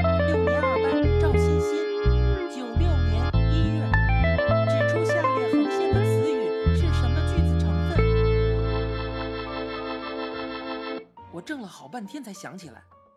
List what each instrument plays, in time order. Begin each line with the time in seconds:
Already playing: fingered electric bass F2, tonewheel organ C4 D#4 A4
0.04 electric slide guitar E5
0.19 electric slide guitar D5
0.34 electric slide guitar A4
0.47 electric slide guitar D5
0.63 electric slide guitar C5
0.76 electric slide guitar A4
0.92 electric slide guitar D4
1.02 fingered electric bass E1, tonewheel organ D4 F4 G#4, electric slide guitar G#4
1.33 fingered electric bass E2, electric slide guitar G#4
2.05 fingered electric bass B1
2.76 fingered electric bass E1
3.33 fingered electric bass A1, tonewheel organ C4 E4 A4
3.62 fingered electric bass A2
3.91 fingered electric bass A1, electric slide guitar A5
4.07 fingered electric bass A1, electric slide guitar G5
4.20 fingered electric bass E2, electric slide guitar E5
4.36 electric slide guitar D5, muted fingered electric bass stroke
4.48 fingered electric bass A2, electric slide guitar E5
4.67 electric slide guitar E5
4.81 electric slide guitar D5
4.96 electric slide guitar A4
5.09 electric slide guitar D5
5.24 electric slide guitar C5
5.37 electric slide guitar A4
5.53 electric slide guitar D4
5.65 electric slide guitar G4
5.93 fingered electric bass A2, electric slide guitar A4
6.66 fingered electric bass E2
6.80 fingered electric bass E1, tonewheel organ D4 F4 G#4
7.37 fingered electric bass E2
7.95 fingered electric bass A1, tonewheel organ C4 E4 A4, electric slide guitar A4